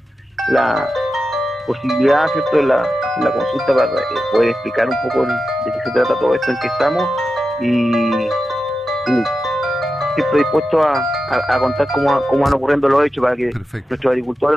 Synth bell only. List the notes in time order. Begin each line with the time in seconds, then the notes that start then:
0.38 G5 G6
0.57 D#5 D#6
0.76 D5 D6
0.95 C5 C6
1.14 A#5 A#6
1.32 D5 D6
1.89 D5 D6
2.08 C5 C6
2.27 D5 D6
2.46 C5 C6
2.84 D5 D6
3.02 F#5 F#6
3.21 D5 D6
3.40 C5 C6
3.59 F5 F6
3.78 D#5 D#6
3.97 D5 D6
4.16 C5 C6
4.35 D#5 D#6
4.91 F5 F6
5.10 D#5 D#6
5.29 F5 F6
5.48 D#5 D#6
5.85 F5 F6
6.04 C5 C6
6.42 G5 G6
6.61 D#5 D#6
6.80 D5 D6
6.99 C5 C6
7.18 A#5 A#6
7.36 D5 D6
7.93 D5 D6
8.12 C5 C6
8.31 D5 D6
8.50 C5 C6
8.87 D5 D6
9.06 F#5 F#6
9.25 D5 D6
9.44 C5 C6
9.63 F5 F6
9.82 D#5 D#6
10.01 D5 D6
10.19 C5 C6
10.38 D#5 D#6
10.95 F5 F6
11.14 D#5 D#6
11.33 F5 F6
11.51 D#5 D#6
11.89 F5 F6
12.08 C5 C6
12.46 G5 G6